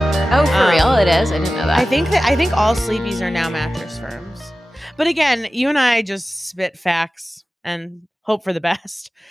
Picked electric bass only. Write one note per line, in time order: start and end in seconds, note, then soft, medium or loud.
0.00 0.24 D#2 medium
0.31 0.57 D#2 medium
0.79 1.46 D#2 medium
1.63 1.76 D#2 medium
1.96 2.22 D#2 medium
2.29 2.78 D#2 medium
2.78 3.45 A#1 medium
3.60 3.74 A#1 medium
3.93 4.20 A#1 medium
4.26 4.53 A#1 medium
4.77 5.44 A#1 medium
5.59 5.72 A#1 medium
5.92 6.19 A#1 medium
6.26 6.53 A#1 medium